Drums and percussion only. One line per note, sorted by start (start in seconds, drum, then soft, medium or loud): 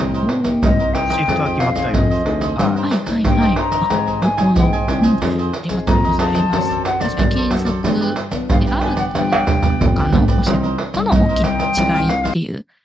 0.14 pandeiro soft
0.14 maracas soft
0.29 pandeiro medium
0.44 pandeiro medium
0.44 maracas medium
0.44 surdo soft
0.63 pandeiro medium
0.63 maracas medium
0.63 surdo medium
0.80 pandeiro soft
0.80 maracas soft
0.95 pandeiro medium
0.95 maracas medium
1.10 pandeiro medium
1.10 maracas medium
1.29 pandeiro medium
1.29 maracas medium
1.29 surdo medium
1.46 pandeiro soft
1.46 maracas soft
1.46 surdo soft
1.60 pandeiro medium
1.60 maracas medium
1.76 pandeiro soft
1.76 maracas medium
1.76 surdo soft
1.94 pandeiro medium
1.94 maracas medium
1.94 surdo medium
2.11 pandeiro soft
2.11 maracas soft
2.26 pandeiro medium
2.41 pandeiro medium
2.41 maracas medium
2.41 surdo soft
2.59 pandeiro medium
2.59 maracas medium
2.59 surdo medium
2.77 pandeiro soft
2.77 maracas soft
2.91 pandeiro medium
2.91 maracas medium
3.06 pandeiro medium
3.06 maracas medium
3.06 surdo soft
3.24 pandeiro medium
3.24 maracas medium
3.24 surdo medium
3.42 pandeiro soft
3.42 maracas soft
3.56 pandeiro medium
3.72 pandeiro medium
3.72 maracas medium
3.90 pandeiro medium
3.90 maracas medium
3.90 surdo medium
4.07 pandeiro soft
4.07 maracas soft
4.07 surdo soft
4.22 pandeiro medium
4.38 pandeiro medium
4.38 maracas medium
4.38 surdo soft
4.56 pandeiro medium
4.56 maracas medium
4.56 surdo medium
4.73 pandeiro soft
4.73 maracas soft
4.88 pandeiro medium
4.88 maracas medium
4.88 surdo soft
5.04 pandeiro soft
5.04 maracas medium
5.04 surdo soft
5.22 pandeiro medium
5.22 maracas medium
5.22 surdo medium
5.39 pandeiro soft
5.39 maracas soft
5.53 pandeiro medium
5.53 maracas medium
5.69 pandeiro medium
5.69 maracas medium
5.69 surdo soft
5.87 pandeiro medium
5.87 maracas medium
5.87 surdo loud
6.05 pandeiro soft
6.05 maracas soft
6.19 pandeiro medium
6.19 maracas medium
6.35 pandeiro medium
6.35 maracas medium
6.53 pandeiro medium
6.53 maracas medium
6.53 surdo medium
6.70 pandeiro soft
6.70 maracas soft
6.70 surdo soft
6.85 pandeiro medium
6.85 maracas medium
7.01 pandeiro soft
7.01 maracas medium
7.01 surdo soft
7.19 pandeiro medium
7.19 maracas medium
7.19 surdo medium
7.36 pandeiro soft
7.36 maracas soft
7.51 pandeiro medium
7.51 maracas medium
7.66 pandeiro soft
7.66 maracas medium
7.66 surdo soft
7.85 pandeiro medium
7.85 maracas medium
7.85 surdo medium
8.02 pandeiro soft
8.02 maracas soft
8.16 pandeiro medium
8.16 maracas medium
8.31 pandeiro medium
8.31 maracas medium
8.31 surdo soft
8.50 pandeiro medium
8.50 maracas medium
8.50 surdo loud
8.67 pandeiro soft
8.67 maracas soft
8.81 pandeiro medium
8.97 pandeiro medium
8.97 maracas medium
9.15 pandeiro medium
9.15 tamborim medium
9.15 maracas medium
9.15 surdo medium
9.33 pandeiro soft
9.33 tamborim medium
9.33 maracas soft
9.33 surdo soft
9.47 surdo medium
9.47 pandeiro medium
9.47 maracas medium
9.63 surdo medium
9.63 pandeiro medium
9.63 maracas medium
9.63 surdo soft
9.81 surdo medium
9.81 pandeiro medium
9.81 maracas medium
9.81 surdo medium
9.98 surdo medium
9.98 pandeiro soft
9.98 maracas soft
10.13 pandeiro medium
10.13 maracas medium
10.13 surdo medium
10.28 pandeiro soft
10.28 maracas medium
10.28 surdo medium
10.46 pandeiro medium
10.46 maracas medium
10.46 surdo medium
10.64 pandeiro soft
10.64 maracas soft
10.78 pandeiro medium
10.94 pandeiro medium
10.94 maracas medium
10.94 surdo soft
11.12 pandeiro medium
11.12 maracas medium
11.12 surdo loud
11.29 pandeiro soft
11.29 maracas soft
11.44 pandeiro medium
11.44 maracas medium
11.60 pandeiro medium
11.60 maracas medium
11.78 pandeiro medium
11.78 maracas medium
11.78 surdo medium
11.95 pandeiro soft
11.95 maracas soft
11.95 surdo soft
12.09 pandeiro medium
12.09 maracas medium
12.25 pandeiro medium
12.25 maracas medium
12.25 surdo soft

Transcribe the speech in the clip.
もう、シフトは決まってはいるんですけど、はい。はいはいはい。あ、なるほど。うん。ありがとうございます。確かに継続であるっていうのが他のお仕事との大きな違いっていう